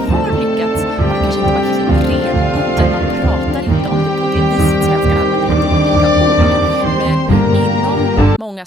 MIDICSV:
0, 0, Header, 1, 11, 480
1, 0, Start_track
1, 0, Tempo, 899415
1, 51, Time_signature, 4, 2, 24, 8
1, 4465, End_track
2, 0, Start_track
2, 0, Title_t, "Violin section"
2, 0, Program_c, 0, 48
2, 50, Note_on_c, 0, 81, 63
2, 521, Note_off_c, 0, 81, 0
2, 540, Note_on_c, 0, 79, 76
2, 1016, Note_off_c, 0, 79, 0
2, 1020, Note_on_c, 0, 77, 78
2, 1975, Note_off_c, 0, 77, 0
2, 1975, Note_on_c, 0, 79, 76
2, 2926, Note_on_c, 0, 86, 98
2, 2933, Note_off_c, 0, 79, 0
2, 3634, Note_off_c, 0, 86, 0
2, 3657, Note_on_c, 0, 84, 78
2, 3894, Note_off_c, 0, 84, 0
2, 3902, Note_on_c, 0, 82, 85
2, 4367, Note_off_c, 0, 82, 0
2, 4381, Note_on_c, 0, 81, 86
2, 4465, Note_off_c, 0, 81, 0
2, 4465, End_track
3, 0, Start_track
3, 0, Title_t, "Woodwind section"
3, 0, Program_c, 1, 71
3, 56, Note_on_c, 1, 57, 73
3, 56, Note_on_c, 1, 74, 69
3, 57, Note_on_c, 1, 69, 72
3, 57, Note_on_c, 1, 72, 62
3, 1888, Note_off_c, 1, 57, 0
3, 1888, Note_off_c, 1, 69, 0
3, 1888, Note_off_c, 1, 72, 0
3, 1888, Note_off_c, 1, 74, 0
3, 1978, Note_on_c, 1, 72, 80
3, 1978, Note_on_c, 1, 79, 70
3, 1979, Note_on_c, 1, 67, 71
3, 1980, Note_on_c, 1, 60, 73
3, 3873, Note_off_c, 1, 72, 0
3, 3893, Note_off_c, 1, 67, 0
3, 3894, Note_off_c, 1, 79, 0
3, 3895, Note_off_c, 1, 60, 0
3, 3898, Note_on_c, 1, 55, 88
3, 3899, Note_on_c, 1, 67, 83
3, 3900, Note_on_c, 1, 79, 85
3, 3902, Note_on_c, 1, 74, 86
3, 4465, Note_off_c, 1, 55, 0
3, 4465, Note_off_c, 1, 67, 0
3, 4465, Note_off_c, 1, 74, 0
3, 4465, Note_off_c, 1, 79, 0
3, 4465, End_track
4, 0, Start_track
4, 0, Title_t, "Trumpet section"
4, 0, Program_c, 2, 61
4, 52, Note_on_c, 2, 69, 84
4, 522, Note_off_c, 2, 69, 0
4, 530, Note_on_c, 2, 67, 85
4, 1005, Note_on_c, 2, 65, 85
4, 1011, Note_off_c, 2, 67, 0
4, 1883, Note_off_c, 2, 65, 0
4, 1974, Note_on_c, 2, 67, 90
4, 2913, Note_off_c, 2, 67, 0
4, 2926, Note_on_c, 2, 74, 112
4, 3634, Note_off_c, 2, 74, 0
4, 3647, Note_on_c, 2, 72, 82
4, 3889, Note_off_c, 2, 72, 0
4, 3889, Note_on_c, 2, 70, 89
4, 4360, Note_off_c, 2, 70, 0
4, 4364, Note_on_c, 2, 69, 90
4, 4465, Note_off_c, 2, 69, 0
4, 4465, End_track
5, 0, Start_track
5, 0, Title_t, "Violin section"
5, 0, Program_c, 3, 48
5, 0, Note_on_c, 3, 63, 54
5, 48, Note_on_c, 3, 60, 61
5, 508, Note_off_c, 3, 63, 0
5, 527, Note_on_c, 3, 62, 72
5, 1948, Note_off_c, 3, 60, 0
5, 1965, Note_on_c, 3, 60, 65
5, 1965, Note_on_c, 3, 67, 64
5, 1969, Note_off_c, 3, 62, 0
5, 3866, Note_off_c, 3, 60, 0
5, 3866, Note_off_c, 3, 67, 0
5, 3888, Note_on_c, 3, 67, 69
5, 3889, Note_on_c, 3, 58, 73
5, 4465, Note_off_c, 3, 58, 0
5, 4465, Note_off_c, 3, 67, 0
5, 4465, End_track
6, 0, Start_track
6, 0, Title_t, "French horn section"
6, 0, Program_c, 4, 60
6, 54, Note_on_c, 4, 57, 80
6, 531, Note_on_c, 4, 55, 66
6, 533, Note_off_c, 4, 57, 0
6, 1011, Note_off_c, 4, 55, 0
6, 1012, Note_on_c, 4, 53, 67
6, 1952, Note_off_c, 4, 53, 0
6, 1982, Note_on_c, 4, 55, 87
6, 2847, Note_off_c, 4, 55, 0
6, 2937, Note_on_c, 4, 62, 99
6, 3640, Note_off_c, 4, 62, 0
6, 3647, Note_on_c, 4, 60, 70
6, 3877, Note_on_c, 4, 58, 96
6, 3889, Note_off_c, 4, 60, 0
6, 4354, Note_off_c, 4, 58, 0
6, 4359, Note_on_c, 4, 69, 78
6, 4465, Note_off_c, 4, 69, 0
6, 4465, End_track
7, 0, Start_track
7, 0, Title_t, "Viola section"
7, 0, Program_c, 5, 48
7, 47, Note_on_c, 5, 57, 57
7, 48, Note_on_c, 5, 53, 64
7, 159, Note_on_c, 5, 51, 36
7, 161, Note_off_c, 5, 53, 0
7, 202, Note_off_c, 5, 51, 0
7, 403, Note_on_c, 5, 50, 49
7, 446, Note_off_c, 5, 50, 0
7, 523, Note_on_c, 5, 53, 63
7, 638, Note_off_c, 5, 53, 0
7, 642, Note_on_c, 5, 51, 43
7, 685, Note_off_c, 5, 51, 0
7, 762, Note_on_c, 5, 53, 55
7, 805, Note_off_c, 5, 53, 0
7, 997, Note_on_c, 5, 53, 61
7, 1115, Note_off_c, 5, 53, 0
7, 1123, Note_on_c, 5, 51, 52
7, 1166, Note_off_c, 5, 51, 0
7, 1245, Note_on_c, 5, 53, 43
7, 1287, Note_off_c, 5, 53, 0
7, 1362, Note_on_c, 5, 50, 43
7, 1405, Note_off_c, 5, 50, 0
7, 1483, Note_on_c, 5, 53, 86
7, 1598, Note_off_c, 5, 53, 0
7, 1603, Note_on_c, 5, 51, 58
7, 1646, Note_off_c, 5, 51, 0
7, 1722, Note_on_c, 5, 53, 51
7, 1765, Note_off_c, 5, 53, 0
7, 1848, Note_on_c, 5, 50, 61
7, 1891, Note_off_c, 5, 50, 0
7, 1948, Note_off_c, 5, 57, 0
7, 1971, Note_on_c, 5, 51, 64
7, 1973, Note_on_c, 5, 55, 63
7, 2083, Note_off_c, 5, 51, 0
7, 2092, Note_on_c, 5, 50, 39
7, 2135, Note_off_c, 5, 50, 0
7, 2331, Note_on_c, 5, 48, 46
7, 2374, Note_off_c, 5, 48, 0
7, 2448, Note_on_c, 5, 51, 71
7, 2561, Note_off_c, 5, 51, 0
7, 2567, Note_on_c, 5, 50, 50
7, 2609, Note_off_c, 5, 50, 0
7, 2692, Note_on_c, 5, 51, 54
7, 2735, Note_off_c, 5, 51, 0
7, 2933, Note_on_c, 5, 51, 72
7, 3043, Note_off_c, 5, 51, 0
7, 3053, Note_on_c, 5, 50, 57
7, 3096, Note_off_c, 5, 50, 0
7, 3167, Note_on_c, 5, 51, 55
7, 3210, Note_off_c, 5, 51, 0
7, 3290, Note_on_c, 5, 48, 49
7, 3333, Note_off_c, 5, 48, 0
7, 3411, Note_on_c, 5, 51, 87
7, 3522, Note_off_c, 5, 51, 0
7, 3536, Note_on_c, 5, 50, 61
7, 3579, Note_off_c, 5, 50, 0
7, 3654, Note_on_c, 5, 51, 54
7, 3697, Note_off_c, 5, 51, 0
7, 3772, Note_on_c, 5, 48, 69
7, 3814, Note_off_c, 5, 48, 0
7, 3870, Note_off_c, 5, 55, 0
7, 3895, Note_on_c, 5, 50, 74
7, 3898, Note_on_c, 5, 55, 69
7, 4004, Note_off_c, 5, 50, 0
7, 4010, Note_on_c, 5, 48, 48
7, 4053, Note_off_c, 5, 48, 0
7, 4244, Note_on_c, 5, 50, 60
7, 4287, Note_off_c, 5, 50, 0
7, 4362, Note_on_c, 5, 50, 90
7, 4465, Note_off_c, 5, 50, 0
7, 4465, Note_off_c, 5, 55, 0
7, 4465, End_track
8, 0, Start_track
8, 0, Title_t, "Trombone section"
8, 0, Program_c, 6, 61
8, 48, Note_on_c, 6, 48, 67
8, 54, Note_on_c, 6, 60, 66
8, 1948, Note_off_c, 6, 48, 0
8, 1951, Note_off_c, 6, 60, 0
8, 1970, Note_on_c, 6, 51, 70
8, 1972, Note_on_c, 6, 60, 69
8, 3800, Note_off_c, 6, 51, 0
8, 3800, Note_off_c, 6, 60, 0
8, 3891, Note_on_c, 6, 50, 82
8, 3893, Note_on_c, 6, 46, 82
8, 4465, Note_off_c, 6, 46, 0
8, 4465, Note_off_c, 6, 50, 0
8, 4465, End_track
9, 0, Start_track
9, 0, Title_t, "Timpani"
9, 0, Program_c, 7, 47
9, 3895, Note_on_c, 7, 43, 72
9, 4465, Note_off_c, 7, 43, 0
9, 4465, End_track
10, 0, Start_track
10, 0, Title_t, "Cello section"
10, 0, Program_c, 8, 48
10, 51, Note_on_c, 8, 38, 58
10, 94, Note_off_c, 8, 38, 0
10, 168, Note_on_c, 8, 38, 50
10, 211, Note_off_c, 8, 38, 0
10, 412, Note_on_c, 8, 38, 44
10, 454, Note_off_c, 8, 38, 0
10, 531, Note_on_c, 8, 38, 64
10, 573, Note_off_c, 8, 38, 0
10, 652, Note_on_c, 8, 38, 51
10, 694, Note_off_c, 8, 38, 0
10, 770, Note_on_c, 8, 38, 49
10, 812, Note_off_c, 8, 38, 0
10, 1012, Note_on_c, 8, 38, 71
10, 1055, Note_off_c, 8, 38, 0
10, 1126, Note_on_c, 8, 38, 52
10, 1168, Note_off_c, 8, 38, 0
10, 1246, Note_on_c, 8, 38, 48
10, 1289, Note_off_c, 8, 38, 0
10, 1363, Note_on_c, 8, 38, 51
10, 1405, Note_off_c, 8, 38, 0
10, 1484, Note_on_c, 8, 38, 73
10, 1526, Note_off_c, 8, 38, 0
10, 1610, Note_on_c, 8, 38, 49
10, 1652, Note_off_c, 8, 38, 0
10, 1722, Note_on_c, 8, 38, 58
10, 1765, Note_off_c, 8, 38, 0
10, 1846, Note_on_c, 8, 38, 46
10, 1889, Note_off_c, 8, 38, 0
10, 1960, Note_on_c, 8, 39, 70
10, 2003, Note_off_c, 8, 39, 0
10, 2087, Note_on_c, 8, 39, 57
10, 2130, Note_off_c, 8, 39, 0
10, 2323, Note_on_c, 8, 39, 55
10, 2365, Note_off_c, 8, 39, 0
10, 2447, Note_on_c, 8, 39, 72
10, 2490, Note_off_c, 8, 39, 0
10, 2567, Note_on_c, 8, 39, 53
10, 2610, Note_off_c, 8, 39, 0
10, 2685, Note_on_c, 8, 39, 59
10, 2728, Note_off_c, 8, 39, 0
10, 2923, Note_on_c, 8, 39, 80
10, 2965, Note_off_c, 8, 39, 0
10, 3044, Note_on_c, 8, 39, 63
10, 3087, Note_off_c, 8, 39, 0
10, 3166, Note_on_c, 8, 39, 56
10, 3209, Note_off_c, 8, 39, 0
10, 3286, Note_on_c, 8, 39, 56
10, 3329, Note_off_c, 8, 39, 0
10, 3406, Note_on_c, 8, 39, 90
10, 3449, Note_off_c, 8, 39, 0
10, 3529, Note_on_c, 8, 39, 55
10, 3571, Note_off_c, 8, 39, 0
10, 3648, Note_on_c, 8, 39, 63
10, 3690, Note_off_c, 8, 39, 0
10, 3766, Note_on_c, 8, 39, 55
10, 3809, Note_off_c, 8, 39, 0
10, 3888, Note_on_c, 8, 43, 85
10, 3930, Note_off_c, 8, 43, 0
10, 4005, Note_on_c, 8, 43, 63
10, 4048, Note_off_c, 8, 43, 0
10, 4248, Note_on_c, 8, 43, 57
10, 4290, Note_off_c, 8, 43, 0
10, 4360, Note_on_c, 8, 43, 76
10, 4403, Note_off_c, 8, 43, 0
10, 4465, End_track
11, 0, Start_track
11, 0, Title_t, "Double bass section"
11, 0, Program_c, 10, 48
11, 52, Note_on_c, 10, 38, 59
11, 95, Note_off_c, 10, 38, 0
11, 531, Note_on_c, 10, 38, 64
11, 573, Note_off_c, 10, 38, 0
11, 768, Note_on_c, 10, 38, 49
11, 811, Note_off_c, 10, 38, 0
11, 1010, Note_on_c, 10, 38, 64
11, 1053, Note_off_c, 10, 38, 0
11, 1246, Note_on_c, 10, 38, 53
11, 1288, Note_off_c, 10, 38, 0
11, 1489, Note_on_c, 10, 38, 73
11, 1532, Note_off_c, 10, 38, 0
11, 1729, Note_on_c, 10, 38, 53
11, 1772, Note_off_c, 10, 38, 0
11, 1971, Note_on_c, 10, 39, 67
11, 2013, Note_off_c, 10, 39, 0
11, 2451, Note_on_c, 10, 39, 72
11, 2494, Note_off_c, 10, 39, 0
11, 2693, Note_on_c, 10, 39, 54
11, 2736, Note_off_c, 10, 39, 0
11, 2933, Note_on_c, 10, 39, 74
11, 2976, Note_off_c, 10, 39, 0
11, 3170, Note_on_c, 10, 39, 62
11, 3213, Note_off_c, 10, 39, 0
11, 3414, Note_on_c, 10, 39, 81
11, 3457, Note_off_c, 10, 39, 0
11, 3649, Note_on_c, 10, 39, 57
11, 3692, Note_off_c, 10, 39, 0
11, 3889, Note_on_c, 10, 31, 75
11, 3931, Note_off_c, 10, 31, 0
11, 4366, Note_on_c, 10, 31, 85
11, 4409, Note_off_c, 10, 31, 0
11, 4465, End_track
0, 0, End_of_file